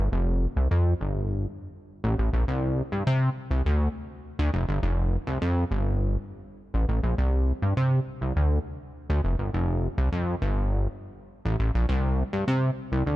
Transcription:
0.12 F1
0.56 C2
0.71 F2
1.01 G1
2.04 A1
2.18 A1
2.33 A#1
2.48 C2
2.92 G2
3.07 C3
3.51 C2
3.66 D2
4.39 D2
4.54 F1
4.68 G1
4.83 F1
5.27 C2
5.42 F2
5.71 G1
6.74 A1
6.89 A1
7.03 A#1
7.18 C2
7.62 G2
7.77 C3
8.21 C2
8.36 D2
9.10 D2
9.24 F1
9.39 G1
9.53 F1
9.98 C2
10.12 F2
10.42 G1
11.45 A1
11.60 A1
11.74 A#1
11.89 C2
12.33 G2
12.48 C3
12.92 C2
13.07 D2

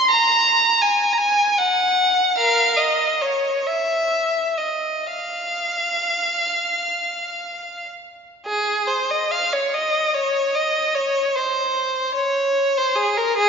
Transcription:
Already playing: C6
0.10 A#5
0.81 G#5
1.13 A#5
1.18 G#5
1.58 F#5
2.37 A#4 F5
2.77 D#5
3.21 C#5
3.66 E5
4.58 D#5
5.07 F5
8.46 G#4
8.87 C5
9.10 D#5
9.31 F5
9.52 C#5
9.74 D#5
10.15 C#5
10.55 D#5
10.94 C#5
11.35 C5
12.14 C#5
12.77 C5
12.96 G#4
13.17 A#4
13.37 G#4

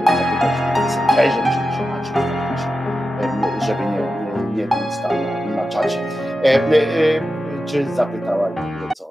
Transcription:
0.07 F1 F2 D#5 G#5
0.41 C3 F5
0.75 G#3 A#5
1.09 C4 G#5
1.44 C3 G5
1.79 G#3
2.14 F1 F2 G#4 F5
2.50 C3
2.86 G#3
3.22 C4 A#5
3.43 G#5
3.61 C3 F5
3.79 C5
3.98 G#3
4.35 A#2
4.71 C#4 G#5
5.10 F3 G#4 C#5 F5
5.47 C#4
5.82 F3 G#4 D#5
6.18 C#4
6.52 A#2 F4 G#4 C#5
6.87 C#4
7.20 F3
7.53 C#4
7.87 F3
8.22 C#4
8.56 D#2
8.90 F#5

